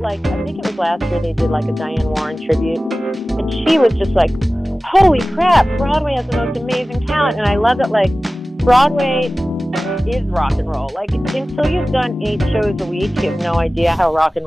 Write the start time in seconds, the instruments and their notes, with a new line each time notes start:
Already playing: upright bass E2
0.10 snare, closed hi-hat
0.24 tine electric piano G3 C4 D4 E4 G4, clean electric guitar D4 G#4 C5, kick, closed hi-hat
0.31 tine electric piano G#3
0.47 closed hi-hat
0.63 snare, clap, closed hi-hat
0.85 closed hi-hat
1.00 upright bass G#1, clean electric guitar D4 G#4 C5, open hi-hat
1.24 closed hi-hat
1.38 upright bass A1, tine electric piano A3 B3 C4 E4 G4, kick, closed hi-hat
1.62 closed hi-hat
1.77 closed hi-hat
1.97 upright bass G1, kick, closed hi-hat
2.15 snare, clap, closed hi-hat
2.37 closed hi-hat
2.52 tine electric piano A3 B3 C4 E4 F#4, kick, closed hi-hat
2.75 tine electric piano A3 B3 C4 E4 G4, closed hi-hat
2.91 clean electric guitar E4 G4 C5, closed hi-hat
3.14 snare, closed hi-hat
3.29 upright bass A1, tine electric piano A3 B3 C4 E4 G4, closed hi-hat
3.37 tine electric piano A4
3.51 closed hi-hat
3.66 clean electric guitar E4 G4 C5, snare, closed hi-hat
3.70 clap
3.89 kick, closed hi-hat
4.04 upright bass F1, closed hi-hat
4.28 closed hi-hat
4.41 upright bass F#1, kick, closed hi-hat
4.65 closed hi-hat
4.81 closed hi-hat
5.00 upright bass G#1, tine electric piano F#3 G#3 C4 E4, kick, closed hi-hat
5.05 tine electric piano G#4
5.09 tine electric piano A3
5.18 muted clean electric guitar stroke, snare, clap, closed hi-hat
5.40 muted upright bass stroke, closed hi-hat
5.55 upright bass F#1, clean electric guitar E4 A4 C5, kick, closed hi-hat
5.78 tine electric piano F#3 A3 C4 E4 B4, closed hi-hat
5.93 upright bass B1, closed hi-hat
6.17 snare, closed hi-hat
6.32 tine electric piano D#3 A3 B3 D4 G4, clean electric guitar D#4 A4 D5, kick, closed hi-hat
6.55 closed hi-hat
6.70 muted clean electric guitar stroke, snare, clap, closed hi-hat
6.92 kick, closed hi-hat
7.08 upright bass D#2, clean electric guitar D#4 A4 D5, closed hi-hat
7.31 closed hi-hat
7.45 upright bass E2, tine electric piano E3 G3 B3 D4 F#4, kick, closed hi-hat
7.69 closed hi-hat
7.84 closed hi-hat
8.04 upright bass D2, kick, closed hi-hat
8.23 snare, clap, closed hi-hat
8.45 closed hi-hat
8.59 tine electric piano E3 G3 B3 D4 E4, kick, closed hi-hat
8.84 tine electric piano E3 G3 B3 D4 E4, closed hi-hat
8.99 clean electric guitar G4 D5 F#5, closed hi-hat
9.22 snare, closed hi-hat
9.37 upright bass E2, tine electric piano E3 G3 B3 D4 E4, closed hi-hat
9.60 closed hi-hat
9.73 clean electric guitar G4 D5 F#5, closed hi-hat
9.78 snare, clap
9.97 kick, closed hi-hat
10.12 upright bass G1, closed hi-hat
10.36 closed hi-hat
10.50 upright bass G#1, kick, closed hi-hat
10.74 closed hi-hat
10.89 closed hi-hat
11.08 upright bass A#1, tine electric piano D#3 G#3 C4 F#4, kick, closed hi-hat
11.12 tine electric piano D4
11.25 muted clean electric guitar stroke, snare, closed hi-hat
11.29 clap
11.49 muted upright bass stroke, closed hi-hat
11.63 upright bass G#1, clean electric guitar D4 F#4 C5, kick, closed hi-hat
11.87 tine electric piano D#3 G#3 C4 D4 F4, closed hi-hat
12.03 closed hi-hat
12.25 upright bass A#1, snare, closed hi-hat
12.40 upright bass G#1, tine electric piano D#3 G#3 C4 D4 D#4, clean electric guitar D4 F#4 C5, kick, closed hi-hat
12.49 tine electric piano F4
12.63 upright bass A#1, closed hi-hat
12.79 muted upright bass stroke, snare, closed hi-hat
13.00 upright bass G#1, snare, closed hi-hat
13.16 upright bass G#2, clean electric guitar D4 F#4 C5, snare, open hi-hat
13.39 snare, closed hi-hat
13.53 upright bass G1, tine electric piano E3 A3 B3, kick, closed hi-hat
13.77 closed hi-hat